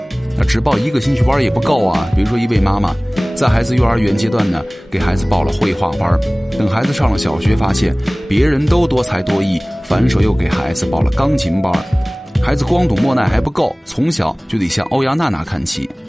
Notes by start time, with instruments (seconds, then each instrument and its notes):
0.10 upright bass B1, vibraphone A4, closed hi-hat
0.40 kick, closed hi-hat
0.71 vibraphone B4, snare, closed hi-hat
1.02 upright bass C#2, closed hi-hat
1.21 kick
1.32 upright bass A1, vibraphone C#5, closed hi-hat
1.62 tine electric piano F#3 B3 E4 G#4, vibraphone E5, closed hi-hat
1.94 vibraphone F#5, snare, closed hi-hat
2.13 kick
2.26 snare, closed hi-hat
2.52 upright bass F#1, vibraphone A#4, kick, closed hi-hat
2.57 vibraphone B4
2.88 closed hi-hat
3.16 tine electric piano F#3 B3 E4 G#4, vibraphone D#5, snare, closed hi-hat
3.47 upright bass G#1, vibraphone C#5, kick, closed hi-hat
3.77 upright bass E1, vibraphone B4, kick, closed hi-hat
4.07 tine electric piano F#3 B3 E4 A#4, closed hi-hat
4.39 snare, closed hi-hat
4.70 closed hi-hat
4.99 upright bass F#1, tine electric piano F#3 B3 E4 G#4, vibraphone G#4, closed hi-hat
5.32 closed hi-hat
5.49 closed hi-hat
5.61 vibraphone B4, snare, closed hi-hat
5.92 upright bass G#1, vibraphone C#5, closed hi-hat
6.11 kick
6.22 upright bass E1, closed hi-hat
6.52 tine electric piano F#3 B3 E4 B4, closed hi-hat
6.84 snare, closed hi-hat
7.02 kick
7.14 tine electric piano F#3 A#3 E4 G#4, open hi-hat
7.21 tine electric piano B3
7.45 upright bass B1, tine electric piano F#3 B3 E4 G#4, vibraphone G#4, kick, closed hi-hat
7.77 closed hi-hat
8.06 vibraphone A4, snare, closed hi-hat
8.37 upright bass C#2, kick, closed hi-hat
8.67 upright bass A1, vibraphone B4, kick, closed hi-hat
8.97 vibraphone D#5, closed hi-hat
9.29 vibraphone E5, snare, closed hi-hat
9.60 closed hi-hat
9.90 upright bass B1, tine electric piano F#3 B3 E4 F#4, vibraphone A4, closed hi-hat
10.20 kick, closed hi-hat
10.51 vibraphone B4, snare, closed hi-hat
10.82 upright bass C#2, tine electric piano F#3 B3 E4 A4, closed hi-hat
11.01 kick
11.12 upright bass A1, vibraphone C#5, closed hi-hat
11.42 vibraphone E5, closed hi-hat
11.73 vibraphone F#5, snare, closed hi-hat
11.93 kick
12.05 snare, closed hi-hat
12.35 upright bass B1, vibraphone B4, kick, closed hi-hat
12.67 closed hi-hat
12.96 tine electric piano F#3 B3 E4 A4, vibraphone D#5, snare, closed hi-hat
13.27 upright bass C#2, vibraphone C#5, kick, closed hi-hat